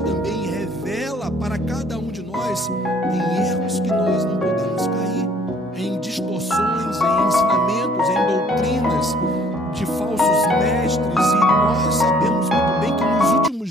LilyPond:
<<
  \new Staff \with { instrumentName = "Grand piano" } { \time 3/4 \key gis \minor \tempo 4 = 175 <dis' ais'>2 <b gis'>4~ | <b gis'>2 r4 | \key b \major <dis'' b''>4. <b' gis''>8 <b' fis''>8 <b' gis''>8 | <b' fis''>4. <gis' e''>8 <fis' dis''>4 |
<fis' cis''>4 <ais' fis''>2~ | <ais' fis''>2~ <ais' fis''>8 r8 | <gis'' e'''>4. <e'' cis'''>8 <dis'' b''>8 <e'' cis'''>8 | <dis'' b''>4. <cis'' ais''>8 <b' gis''>4 |
<b' fis''>4 <dis'' b''>2~ | <dis'' b''>2 <dis'' ais''>8. gis''16 | <b' fis''>2 <fis'' dis'''>8. cis'''16 | <dis'' b''>4. <cis'' ais''>4. |
<cis'' gis''>4. <dis'' b''>8 <e'' cis'''>8. b''16 | }
  \new Staff \with { instrumentName = "Grand piano" } { \time 3/4 \key gis \minor <gis,, gis,>4 <dis gis b>2 | <dis,, dis,>4 <dis gis b>2 | \key b \major b,4 <fis b>4 <dis fis b>4 | fis,4 <fis b>4 <dis fis b>4 |
ais,4 <fis cis'>4 <fis cis'>4 | b,4 <b dis'>4 <fis b dis'>4 | e,4 <b dis'>4 <gis b dis'>4 | b,4 <b dis'>4 <gis b dis'>4 |
dis,4 <b dis'>4 <fis b dis'>4 | e,4 <b dis'>4 <gis b dis'>4 | dis,4 <b dis'>4 <fis b dis'>4 | dis,4 <b dis'>4 <fis b dis'>4 |
e,4 <gis cis'>4 <e gis cis'>4 | }
>>